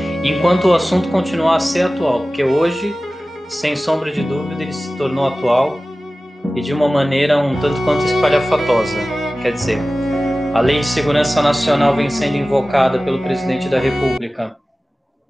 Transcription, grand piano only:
0, 0, Header, 1, 2, 480
1, 0, Start_track
1, 0, Key_signature, 5, "major"
1, 0, Tempo, 1030928
1, 424, Time_signature, 3, 2, 24, 8
1, 903, Tempo, 1075269
1, 1383, Tempo, 1149425
1, 2343, Tempo, 1104972
1, 3303, Tempo, 1030928
1, 5703, Tempo, 1077199
1, 6371, End_track
2, 0, Start_track
2, 0, Title_t, "Grand piano"
2, 0, Program_c, 0, 0
2, 0, Control_c, 0, 64, 127
2, 0, Note_on_c, 0, 40, 52
2, 0, Note_on_c, 0, 56, 46
2, 0, Note_on_c, 0, 61, 47
2, 410, Note_off_c, 0, 61, 0
2, 411, Note_off_c, 0, 40, 0
2, 411, Note_off_c, 0, 56, 0
2, 424, Note_on_c, 0, 61, 46
2, 425, Note_on_c, 0, 41, 54
2, 425, Note_on_c, 0, 59, 44
2, 426, Note_on_c, 0, 56, 46
2, 431, Control_c, 0, 64, 0
2, 506, Control_c, 0, 64, 127
2, 1845, Note_off_c, 0, 41, 0
2, 1845, Note_off_c, 0, 59, 0
2, 1845, Note_off_c, 0, 61, 0
2, 1846, Note_off_c, 0, 56, 0
2, 1864, Note_on_c, 0, 59, 35
2, 1865, Note_on_c, 0, 54, 37
2, 1865, Note_on_c, 0, 63, 37
2, 1866, Note_on_c, 0, 42, 40
2, 1870, Control_c, 0, 64, 0
2, 1938, Control_c, 0, 64, 127
2, 2813, Note_off_c, 0, 59, 0
2, 2814, Note_off_c, 0, 54, 0
2, 2814, Note_off_c, 0, 63, 0
2, 2815, Note_off_c, 0, 42, 0
2, 2832, Note_on_c, 0, 58, 37
2, 2833, Note_on_c, 0, 42, 42
2, 2833, Note_on_c, 0, 61, 35
2, 2834, Note_on_c, 0, 54, 37
2, 2838, Control_c, 0, 64, 0
2, 2916, Control_c, 0, 64, 127
2, 3291, Note_off_c, 0, 42, 0
2, 3291, Note_off_c, 0, 58, 0
2, 3292, Note_off_c, 0, 54, 0
2, 3292, Note_off_c, 0, 61, 0
2, 3308, Note_on_c, 0, 35, 68
2, 3314, Control_c, 0, 64, 0
2, 3376, Control_c, 0, 64, 127
2, 3544, Note_off_c, 0, 35, 0
2, 3554, Note_on_c, 0, 66, 40
2, 3560, Note_on_c, 0, 71, 43
2, 3561, Note_on_c, 0, 75, 47
2, 3775, Note_off_c, 0, 66, 0
2, 3778, Note_off_c, 0, 71, 0
2, 3779, Note_off_c, 0, 75, 0
2, 3799, Note_on_c, 0, 66, 49
2, 3802, Note_on_c, 0, 71, 47
2, 3802, Note_on_c, 0, 75, 52
2, 4016, Note_off_c, 0, 66, 0
2, 4018, Note_off_c, 0, 71, 0
2, 4018, Note_off_c, 0, 75, 0
2, 4034, Note_on_c, 0, 66, 43
2, 4038, Note_on_c, 0, 75, 46
2, 4039, Note_on_c, 0, 71, 41
2, 4252, Note_off_c, 0, 66, 0
2, 4254, Note_off_c, 0, 71, 0
2, 4254, Note_off_c, 0, 75, 0
2, 4274, Note_on_c, 0, 34, 64
2, 4278, Control_c, 0, 64, 0
2, 4353, Control_c, 0, 64, 127
2, 4503, Note_off_c, 0, 34, 0
2, 4511, Note_on_c, 0, 66, 48
2, 4515, Note_on_c, 0, 76, 43
2, 4516, Note_on_c, 0, 78, 50
2, 4731, Note_off_c, 0, 66, 0
2, 4732, Note_off_c, 0, 76, 0
2, 4733, Note_off_c, 0, 78, 0
2, 4750, Note_on_c, 0, 35, 62
2, 4756, Control_c, 0, 64, 0
2, 4845, Control_c, 0, 64, 127
2, 4981, Note_off_c, 0, 35, 0
2, 4988, Note_on_c, 0, 66, 42
2, 4993, Note_on_c, 0, 75, 41
2, 4993, Note_on_c, 0, 78, 47
2, 5209, Note_off_c, 0, 66, 0
2, 5211, Note_off_c, 0, 78, 0
2, 5212, Note_off_c, 0, 75, 0
2, 5228, Note_on_c, 0, 66, 51
2, 5228, Note_on_c, 0, 75, 48
2, 5230, Note_on_c, 0, 78, 52
2, 5448, Note_off_c, 0, 66, 0
2, 5448, Note_off_c, 0, 75, 0
2, 5449, Note_off_c, 0, 78, 0
2, 5466, Note_on_c, 0, 66, 41
2, 5466, Note_on_c, 0, 75, 39
2, 5470, Note_on_c, 0, 78, 45
2, 5687, Note_off_c, 0, 66, 0
2, 5687, Note_off_c, 0, 75, 0
2, 5689, Note_off_c, 0, 78, 0
2, 5707, Note_on_c, 0, 66, 49
2, 5710, Note_on_c, 0, 75, 51
2, 5711, Note_on_c, 0, 78, 55
2, 5932, Note_off_c, 0, 66, 0
2, 5933, Note_off_c, 0, 75, 0
2, 5934, Note_off_c, 0, 78, 0
2, 5948, Note_on_c, 0, 66, 49
2, 5951, Note_on_c, 0, 75, 49
2, 5953, Note_on_c, 0, 78, 54
2, 6176, Note_off_c, 0, 66, 0
2, 6178, Note_off_c, 0, 75, 0
2, 6179, Note_off_c, 0, 78, 0
2, 6193, Note_on_c, 0, 37, 68
2, 6201, Control_c, 0, 64, 0
2, 6273, Control_c, 0, 64, 127
2, 6371, Note_off_c, 0, 37, 0
2, 6371, End_track
0, 0, End_of_file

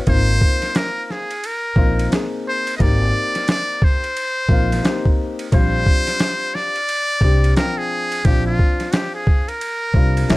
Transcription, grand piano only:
0, 0, Header, 1, 2, 480
1, 0, Start_track
1, 0, Tempo, 681818
1, 48, Time_signature, 4, 2, 24, 8
1, 7293, End_track
2, 0, Start_track
2, 0, Title_t, "Grand piano"
2, 0, Program_c, 0, 0
2, 46, Note_on_c, 0, 58, 72
2, 52, Note_on_c, 0, 60, 66
2, 59, Note_on_c, 0, 63, 67
2, 65, Note_on_c, 0, 65, 81
2, 905, Note_off_c, 0, 58, 0
2, 908, Note_off_c, 0, 60, 0
2, 911, Note_off_c, 0, 63, 0
2, 914, Note_off_c, 0, 65, 0
2, 1245, Note_on_c, 0, 58, 78
2, 1250, Note_on_c, 0, 60, 71
2, 1256, Note_on_c, 0, 63, 72
2, 1259, Note_on_c, 0, 65, 83
2, 1462, Note_off_c, 0, 58, 0
2, 1464, Note_off_c, 0, 60, 0
2, 1467, Note_off_c, 0, 63, 0
2, 1469, Note_off_c, 0, 65, 0
2, 1481, Note_on_c, 0, 58, 64
2, 1486, Note_on_c, 0, 60, 57
2, 1492, Note_on_c, 0, 63, 58
2, 1499, Note_on_c, 0, 68, 75
2, 1915, Note_off_c, 0, 58, 0
2, 1918, Note_off_c, 0, 60, 0
2, 1921, Note_off_c, 0, 63, 0
2, 1924, Note_off_c, 0, 68, 0
2, 1964, Note_on_c, 0, 58, 76
2, 1970, Note_on_c, 0, 60, 68
2, 1974, Note_on_c, 0, 63, 66
2, 1980, Note_on_c, 0, 67, 81
2, 2824, Note_off_c, 0, 58, 0
2, 2827, Note_off_c, 0, 60, 0
2, 2829, Note_off_c, 0, 63, 0
2, 2831, Note_off_c, 0, 67, 0
2, 3163, Note_on_c, 0, 58, 76
2, 3170, Note_on_c, 0, 60, 69
2, 3176, Note_on_c, 0, 63, 67
2, 3183, Note_on_c, 0, 65, 86
2, 3381, Note_off_c, 0, 58, 0
2, 3384, Note_off_c, 0, 60, 0
2, 3387, Note_off_c, 0, 63, 0
2, 3391, Note_off_c, 0, 65, 0
2, 3400, Note_on_c, 0, 58, 76
2, 3405, Note_on_c, 0, 60, 68
2, 3412, Note_on_c, 0, 63, 74
2, 3418, Note_on_c, 0, 67, 77
2, 3835, Note_off_c, 0, 58, 0
2, 3838, Note_off_c, 0, 60, 0
2, 3841, Note_off_c, 0, 63, 0
2, 3844, Note_off_c, 0, 67, 0
2, 3885, Note_on_c, 0, 55, 74
2, 3890, Note_on_c, 0, 60, 64
2, 3897, Note_on_c, 0, 62, 64
2, 3902, Note_on_c, 0, 65, 80
2, 4744, Note_off_c, 0, 55, 0
2, 4747, Note_off_c, 0, 60, 0
2, 4750, Note_off_c, 0, 62, 0
2, 4753, Note_off_c, 0, 65, 0
2, 5083, Note_on_c, 0, 55, 73
2, 5090, Note_on_c, 0, 60, 70
2, 5096, Note_on_c, 0, 62, 69
2, 5099, Note_on_c, 0, 67, 83
2, 5301, Note_off_c, 0, 55, 0
2, 5305, Note_off_c, 0, 60, 0
2, 5307, Note_off_c, 0, 62, 0
2, 5309, Note_off_c, 0, 67, 0
2, 5321, Note_on_c, 0, 53, 64
2, 5328, Note_on_c, 0, 60, 61
2, 5333, Note_on_c, 0, 62, 56
2, 5339, Note_on_c, 0, 79, 75
2, 5756, Note_off_c, 0, 53, 0
2, 5759, Note_off_c, 0, 60, 0
2, 5761, Note_off_c, 0, 62, 0
2, 5764, Note_off_c, 0, 79, 0
2, 5804, Note_on_c, 0, 53, 72
2, 5810, Note_on_c, 0, 60, 65
2, 5814, Note_on_c, 0, 62, 67
2, 5820, Note_on_c, 0, 65, 78
2, 6664, Note_off_c, 0, 53, 0
2, 6666, Note_off_c, 0, 60, 0
2, 6669, Note_off_c, 0, 62, 0
2, 6672, Note_off_c, 0, 65, 0
2, 6997, Note_on_c, 0, 55, 79
2, 7002, Note_on_c, 0, 60, 67
2, 7007, Note_on_c, 0, 62, 69
2, 7015, Note_on_c, 0, 65, 84
2, 7218, Note_off_c, 0, 55, 0
2, 7221, Note_off_c, 0, 60, 0
2, 7223, Note_off_c, 0, 62, 0
2, 7227, Note_off_c, 0, 65, 0
2, 7241, Note_on_c, 0, 54, 79
2, 7246, Note_on_c, 0, 59, 76
2, 7252, Note_on_c, 0, 61, 77
2, 7257, Note_on_c, 0, 64, 91
2, 7293, Note_off_c, 0, 54, 0
2, 7293, Note_off_c, 0, 59, 0
2, 7293, Note_off_c, 0, 61, 0
2, 7293, Note_off_c, 0, 64, 0
2, 7293, End_track
0, 0, End_of_file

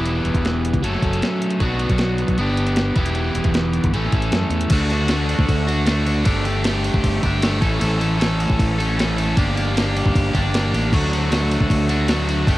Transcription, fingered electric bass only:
0, 0, Header, 1, 2, 480
1, 0, Start_track
1, 0, Key_signature, 2, "major"
1, 0, Tempo, 388098
1, 75, Time_signature, 4, 2, 24, 8
1, 15556, End_track
2, 0, Start_track
2, 0, Title_t, "Fingered electric bass"
2, 0, Program_c, 0, 33
2, 0, Note_on_c, 0, 28, 95
2, 276, Note_off_c, 0, 28, 0
2, 313, Note_on_c, 0, 28, 87
2, 421, Note_off_c, 0, 28, 0
2, 428, Note_on_c, 0, 28, 92
2, 873, Note_off_c, 0, 28, 0
2, 914, Note_on_c, 0, 37, 90
2, 1025, Note_off_c, 0, 37, 0
2, 1036, Note_on_c, 0, 30, 97
2, 1253, Note_off_c, 0, 30, 0
2, 1261, Note_on_c, 0, 30, 84
2, 1488, Note_off_c, 0, 30, 0
2, 1984, Note_on_c, 0, 35, 103
2, 2319, Note_off_c, 0, 35, 0
2, 2350, Note_on_c, 0, 35, 99
2, 2793, Note_off_c, 0, 35, 0
2, 2822, Note_on_c, 0, 35, 85
2, 2937, Note_off_c, 0, 35, 0
2, 2946, Note_on_c, 0, 31, 96
2, 3619, Note_off_c, 0, 31, 0
2, 3658, Note_on_c, 0, 28, 98
2, 4107, Note_off_c, 0, 28, 0
2, 4143, Note_on_c, 0, 28, 89
2, 4257, Note_off_c, 0, 28, 0
2, 4264, Note_on_c, 0, 28, 94
2, 4710, Note_off_c, 0, 28, 0
2, 4753, Note_on_c, 0, 31, 87
2, 4863, Note_off_c, 0, 31, 0
2, 4869, Note_on_c, 0, 33, 98
2, 5088, Note_off_c, 0, 33, 0
2, 5096, Note_on_c, 0, 33, 87
2, 5325, Note_off_c, 0, 33, 0
2, 5336, Note_on_c, 0, 42, 78
2, 5559, Note_off_c, 0, 42, 0
2, 5564, Note_on_c, 0, 40, 85
2, 5793, Note_off_c, 0, 40, 0
2, 5816, Note_on_c, 0, 38, 90
2, 6616, Note_off_c, 0, 38, 0
2, 6660, Note_on_c, 0, 38, 88
2, 6777, Note_off_c, 0, 38, 0
2, 6785, Note_on_c, 0, 38, 88
2, 7702, Note_off_c, 0, 38, 0
2, 7744, Note_on_c, 0, 31, 102
2, 8543, Note_off_c, 0, 31, 0
2, 8578, Note_on_c, 0, 31, 83
2, 8694, Note_off_c, 0, 31, 0
2, 8702, Note_on_c, 0, 31, 89
2, 8931, Note_off_c, 0, 31, 0
2, 8941, Note_on_c, 0, 31, 97
2, 9393, Note_off_c, 0, 31, 0
2, 9420, Note_on_c, 0, 33, 89
2, 9652, Note_off_c, 0, 33, 0
2, 9670, Note_on_c, 0, 33, 98
2, 10467, Note_off_c, 0, 33, 0
2, 10510, Note_on_c, 0, 33, 86
2, 10623, Note_off_c, 0, 33, 0
2, 10630, Note_on_c, 0, 33, 86
2, 11548, Note_off_c, 0, 33, 0
2, 11591, Note_on_c, 0, 31, 105
2, 12388, Note_off_c, 0, 31, 0
2, 12439, Note_on_c, 0, 31, 90
2, 12552, Note_off_c, 0, 31, 0
2, 12564, Note_on_c, 0, 31, 81
2, 12785, Note_off_c, 0, 31, 0
2, 12792, Note_on_c, 0, 31, 90
2, 13240, Note_off_c, 0, 31, 0
2, 13260, Note_on_c, 0, 33, 94
2, 13492, Note_off_c, 0, 33, 0
2, 13509, Note_on_c, 0, 38, 99
2, 14304, Note_off_c, 0, 38, 0
2, 14360, Note_on_c, 0, 38, 92
2, 14466, Note_off_c, 0, 38, 0
2, 14473, Note_on_c, 0, 38, 85
2, 15383, Note_off_c, 0, 38, 0
2, 15428, Note_on_c, 0, 31, 102
2, 15556, Note_off_c, 0, 31, 0
2, 15556, End_track
0, 0, End_of_file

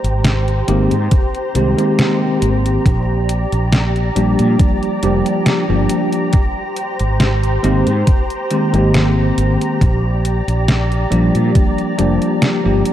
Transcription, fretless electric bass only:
0, 0, Header, 1, 2, 480
1, 0, Start_track
1, 0, Tempo, 869565
1, 1577, Time_signature, 4, 2, 24, 8
1, 7133, End_track
2, 0, Start_track
2, 0, Title_t, "Fretless electric bass"
2, 0, Program_c, 0, 35
2, 21, Note_on_c, 0, 32, 79
2, 335, Note_off_c, 0, 32, 0
2, 376, Note_on_c, 0, 32, 87
2, 476, Note_off_c, 0, 32, 0
2, 504, Note_on_c, 0, 44, 97
2, 591, Note_off_c, 0, 44, 0
2, 856, Note_on_c, 0, 36, 88
2, 956, Note_off_c, 0, 36, 0
2, 1336, Note_on_c, 0, 32, 98
2, 1527, Note_off_c, 0, 32, 0
2, 1577, Note_on_c, 0, 34, 98
2, 1900, Note_off_c, 0, 34, 0
2, 1944, Note_on_c, 0, 34, 80
2, 2257, Note_off_c, 0, 34, 0
2, 2297, Note_on_c, 0, 34, 87
2, 2397, Note_off_c, 0, 34, 0
2, 2425, Note_on_c, 0, 46, 94
2, 2512, Note_off_c, 0, 46, 0
2, 2775, Note_on_c, 0, 29, 81
2, 2876, Note_off_c, 0, 29, 0
2, 3143, Note_on_c, 0, 31, 88
2, 3231, Note_off_c, 0, 31, 0
2, 3864, Note_on_c, 0, 32, 81
2, 4177, Note_off_c, 0, 32, 0
2, 4217, Note_on_c, 0, 32, 84
2, 4316, Note_off_c, 0, 32, 0
2, 4341, Note_on_c, 0, 44, 100
2, 4430, Note_off_c, 0, 44, 0
2, 4821, Note_on_c, 0, 32, 80
2, 5135, Note_off_c, 0, 32, 0
2, 5175, Note_on_c, 0, 32, 87
2, 5275, Note_off_c, 0, 32, 0
2, 5418, Note_on_c, 0, 34, 100
2, 5740, Note_off_c, 0, 34, 0
2, 5782, Note_on_c, 0, 34, 83
2, 6096, Note_off_c, 0, 34, 0
2, 6134, Note_on_c, 0, 34, 85
2, 6235, Note_off_c, 0, 34, 0
2, 6263, Note_on_c, 0, 46, 98
2, 6351, Note_off_c, 0, 46, 0
2, 6619, Note_on_c, 0, 29, 83
2, 6718, Note_off_c, 0, 29, 0
2, 6986, Note_on_c, 0, 31, 89
2, 7072, Note_off_c, 0, 31, 0
2, 7133, End_track
0, 0, End_of_file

